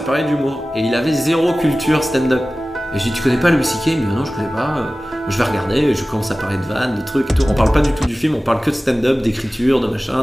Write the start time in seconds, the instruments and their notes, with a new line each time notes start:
Already playing: ambient pad E4 E5 G5 B5
1.48 santur E4
1.73 ambient pad E6
1.84 santur A4
2.57 santur E4
2.75 santur B4
3.30 santur E4
3.66 santur A4
4.39 santur E4
4.57 santur B4
5.12 santur E4
5.48 santur A4
6.21 santur E4
6.39 santur B4
7.30 808-style bass E1, santur E4, kick, closed hi-hat, impact
7.40 shaker
7.48 closed hi-hat, mid tom
7.58 kick
7.66 santur A4, closed hi-hat
7.84 closed hi-hat, shaker
8.02 808-style bass B1, clap, closed hi-hat, mid tom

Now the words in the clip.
parler d'humour et il avait zéro culture stand-up et je lui dis tu connais pas Louis C.K. il me dit ah non je connais pas. Euh, je vais regarder je commence à parler de vannes de trucs et tout. On parle pas du tout du film on parle que de stand-up d'écriture de machin